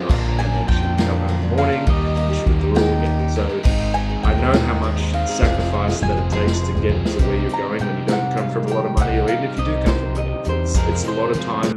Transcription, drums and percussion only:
0.10 kick, crash
0.40 ride
0.68 kick, ride
0.98 snare, ride
1.28 ride
1.57 ride
1.87 kick, ride
2.17 ride
2.46 kick, ride
2.76 snare, ride
3.06 ride
3.36 ride
3.65 kick, crash
3.95 ride
4.24 kick, ride
4.53 snare, ride
4.84 ride
5.13 ride
5.42 kick, snare
5.59 snare
5.88 snare
6.02 mid tom
6.31 mid tom
6.47 snare
6.75 floor tom
6.89 floor tom
7.05 snare
7.19 kick, closed hi-hat
7.49 closed hi-hat
7.78 closed hi-hat
8.08 snare, closed hi-hat
8.37 closed hi-hat
8.68 closed hi-hat
8.97 kick, closed hi-hat
9.27 closed hi-hat
9.56 closed hi-hat
9.86 kick, snare, closed hi-hat
10.15 closed hi-hat
10.45 closed hi-hat
10.74 kick, closed hi-hat
11.03 closed hi-hat
11.33 closed hi-hat
11.63 snare, closed hi-hat

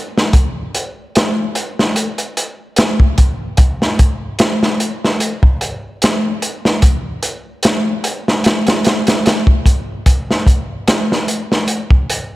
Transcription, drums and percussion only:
0.18 snare
0.33 kick, closed hi-hat
0.75 closed hi-hat
1.15 snare, closed hi-hat
1.55 closed hi-hat
1.79 snare
1.96 closed hi-hat
2.18 closed hi-hat
2.37 closed hi-hat
2.76 snare, closed hi-hat
3.00 kick
3.18 kick, closed hi-hat
3.57 kick, closed hi-hat
3.82 snare
3.99 kick, closed hi-hat
4.39 snare, closed hi-hat
4.63 snare
4.80 closed hi-hat
5.04 snare
5.20 closed hi-hat
5.43 kick
5.61 closed hi-hat
6.02 snare, closed hi-hat
6.42 closed hi-hat
6.65 snare
6.82 kick, closed hi-hat
7.23 closed hi-hat
7.63 snare, closed hi-hat
8.04 closed hi-hat
8.28 snare
8.44 snare, closed hi-hat
8.67 snare, closed hi-hat
8.84 snare, closed hi-hat
9.07 snare, closed hi-hat
9.26 snare, closed hi-hat
9.47 kick
9.66 kick, closed hi-hat
10.06 kick, closed hi-hat
10.31 snare
10.47 kick, closed hi-hat
10.88 snare, closed hi-hat
11.12 snare
11.28 closed hi-hat
11.52 snare
11.68 closed hi-hat
11.90 kick
12.10 closed hi-hat

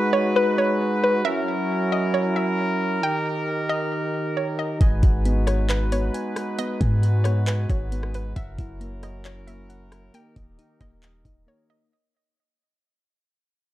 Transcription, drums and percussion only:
4.81 kick, closed hi-hat
5.03 kick, closed hi-hat
5.25 closed hi-hat
5.47 cross-stick, closed hi-hat
5.70 clap, closed hi-hat
5.92 closed hi-hat
6.14 closed hi-hat
6.36 cross-stick, closed hi-hat
6.59 closed hi-hat
6.81 kick, closed hi-hat
7.03 closed hi-hat
7.25 cross-stick, closed hi-hat
7.47 clap, closed hi-hat
7.69 kick, closed hi-hat
7.92 closed hi-hat
8.03 cross-stick
8.14 closed hi-hat
8.36 kick, closed hi-hat
8.58 kick, closed hi-hat
8.81 closed hi-hat
9.03 cross-stick, closed hi-hat
9.25 clap, closed hi-hat
9.48 closed hi-hat
9.70 closed hi-hat
9.92 cross-stick, closed hi-hat
10.14 closed hi-hat
10.36 kick, closed hi-hat
10.59 closed hi-hat
10.81 kick, cross-stick, closed hi-hat
11.03 clap, closed hi-hat
11.25 kick, closed hi-hat

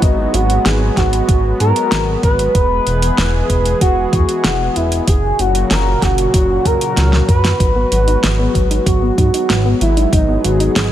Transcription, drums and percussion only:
0.02 kick, closed hi-hat
0.34 closed hi-hat
0.50 closed hi-hat
0.66 snare, closed hi-hat
0.97 kick, snare, closed hi-hat
1.13 closed hi-hat
1.29 kick, closed hi-hat
1.60 closed hi-hat
1.76 closed hi-hat
1.92 snare, closed hi-hat
2.23 kick, closed hi-hat
2.39 closed hi-hat
2.55 kick, closed hi-hat
2.87 closed hi-hat
3.02 closed hi-hat
3.18 snare, closed hi-hat
3.50 kick, closed hi-hat
3.65 closed hi-hat
3.81 kick, closed hi-hat
4.13 kick, closed hi-hat
4.29 closed hi-hat
4.44 snare, closed hi-hat
4.76 closed hi-hat
4.92 closed hi-hat
5.08 kick, closed hi-hat
5.39 closed hi-hat
5.55 closed hi-hat
5.71 snare, closed hi-hat
6.02 kick, snare, closed hi-hat
6.18 closed hi-hat
6.34 kick, closed hi-hat
6.65 kick, closed hi-hat
6.81 closed hi-hat
6.97 snare, closed hi-hat
7.13 snare
7.29 kick, closed hi-hat
7.45 snare, closed hi-hat
7.60 kick, closed hi-hat
7.92 closed hi-hat
8.08 closed hi-hat
8.24 snare, closed hi-hat
8.55 kick, closed hi-hat
8.71 closed hi-hat
8.86 kick, closed hi-hat
9.18 kick, closed hi-hat
9.34 closed hi-hat
9.50 snare, closed hi-hat
9.81 closed hi-hat
9.97 closed hi-hat
10.13 kick, closed hi-hat
10.44 closed hi-hat
10.60 closed hi-hat
10.76 snare, closed hi-hat

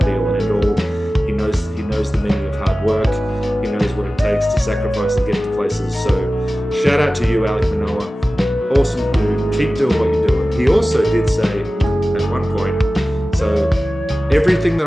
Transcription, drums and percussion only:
0.01 kick, closed hi-hat
0.40 closed hi-hat
0.63 kick, closed hi-hat
0.77 snare, closed hi-hat
1.15 kick, closed hi-hat
1.39 closed hi-hat
1.54 kick, closed hi-hat
1.77 closed hi-hat
1.92 closed hi-hat
2.14 kick, closed hi-hat
2.29 snare, closed hi-hat
2.66 kick, closed hi-hat
2.88 closed hi-hat
3.04 kick, closed hi-hat
3.43 closed hi-hat
3.65 closed hi-hat
3.80 snare, closed hi-hat
4.18 kick, closed hi-hat
4.41 closed hi-hat
4.57 kick, closed hi-hat
4.94 closed hi-hat
5.17 kick, closed hi-hat
5.32 snare, closed hi-hat
5.70 closed hi-hat
5.93 closed hi-hat
6.09 kick, closed hi-hat
6.48 closed hi-hat
6.71 closed hi-hat
6.86 snare, closed hi-hat
7.24 kick, closed hi-hat
7.47 closed hi-hat
7.62 kick, closed hi-hat
7.86 snare
8.00 closed hi-hat
8.23 kick, closed hi-hat
8.38 snare, closed hi-hat
8.75 kick, closed hi-hat
8.97 closed hi-hat
9.14 kick, closed hi-hat
9.38 closed hi-hat
9.53 closed hi-hat
9.76 closed hi-hat
9.90 snare, closed hi-hat
10.13 closed hi-hat
10.28 kick, closed hi-hat
10.51 closed hi-hat
10.67 kick, closed hi-hat
10.90 snare
11.05 closed hi-hat
11.27 kick, closed hi-hat
11.43 snare, closed hi-hat
11.65 closed hi-hat
11.80 kick, closed hi-hat
12.02 closed hi-hat
12.19 closed hi-hat
12.43 closed hi-hat
12.58 closed hi-hat
12.80 kick, closed hi-hat
12.95 snare, closed hi-hat
13.33 kick, closed hi-hat
13.56 closed hi-hat
13.72 kick, closed hi-hat
14.09 closed hi-hat
14.32 kick, closed hi-hat
14.48 snare, closed hi-hat
14.70 closed hi-hat

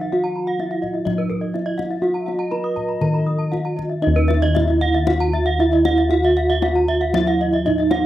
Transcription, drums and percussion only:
0.01 kendang slap
0.25 kendang slap
0.36 kendang slap
0.59 kendang high
0.84 kendang slap, kendang low
0.95 kendang slap
1.07 kendang slap, kendang high, kendang low
1.19 kendang slap
1.31 kendang slap, kendang low
1.56 kendang high
1.79 kendang slap, kendang high, kendang low
1.92 kendang slap
2.04 kendang high
2.16 kendang slap
2.28 kendang slap, kendang high
2.52 kendang high
2.77 kendang slap, kendang low
3.01 kendang slap, kendang low
3.15 kendang slap
3.27 kendang slap
3.53 kendang slap, kendang high, kendang low
3.79 kendang slap, kendang low
3.92 kendang slap
4.18 kendang slap
4.30 kendang high
4.44 kendang slap
4.56 kendang high, kendang low
4.70 kendang slap
4.96 kendang slap
5.07 kendang high, kendang low
5.21 kendang slap
5.72 kendang slap
5.85 kendang high
5.97 kendang slap
6.23 kendang slap
6.50 kendang slap
6.62 kendang high
6.76 kendang slap
7.01 kendang slap
7.14 kendang high, kendang low
7.27 kendang slap
7.53 kendang slap
7.67 kendang low
7.79 kendang slap
7.91 kendang high

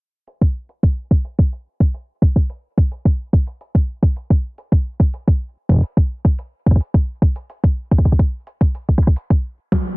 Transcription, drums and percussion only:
0.27 closed hi-hat
0.41 kick
0.69 closed hi-hat
0.83 kick, closed hi-hat
1.11 kick
1.25 closed hi-hat
1.39 kick, closed hi-hat
1.53 closed hi-hat
1.80 kick, closed hi-hat
1.94 closed hi-hat
2.22 kick
2.36 kick, closed hi-hat
2.50 closed hi-hat
2.78 kick
2.92 closed hi-hat
3.05 kick, closed hi-hat
3.33 kick
3.47 closed hi-hat
3.61 closed hi-hat
3.75 kick, closed hi-hat
4.03 kick, closed hi-hat
4.16 closed hi-hat
4.30 kick
4.58 closed hi-hat
4.72 kick, closed hi-hat
5.00 kick
5.14 closed hi-hat
5.28 kick, closed hi-hat
5.69 kick, closed hi-hat
5.72 kick
5.74 kick
5.76 kick
5.78 kick
5.81 kick, closed hi-hat
5.97 kick, closed hi-hat
6.25 kick, closed hi-hat
6.39 closed hi-hat
6.66 kick
6.71 kick
6.76 kick
6.80 closed hi-hat
6.94 kick, closed hi-hat
7.22 kick
7.36 closed hi-hat
7.50 closed hi-hat
7.64 kick, closed hi-hat
7.91 kick, closed hi-hat
7.98 kick
8.05 kick, closed hi-hat
8.12 kick
8.19 kick, closed hi-hat
8.47 closed hi-hat
8.61 kick, closed hi-hat
8.75 closed hi-hat
8.89 kick
8.98 kick
9.02 closed hi-hat
9.07 kick
9.16 closed hi-hat
9.30 kick
9.72 kick, snare, closed hi-hat

